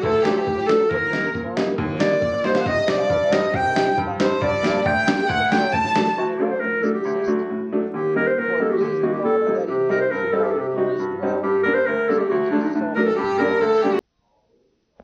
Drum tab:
SD |--o--oo-|--o---o-|--o---oo|--o---o-|
BD |o---o---|o---o---|o---o---|o---o---|

SD |--o---o-|--o---o-|--o--ooo|--------|
BD |o---o---|o---o---|o---o---|--------|

SD |--------|--------|--------|--------|
BD |--------|--------|--------|--------|

SD |--------|--------|--------|--------|
BD |--------|--------|--------|--------|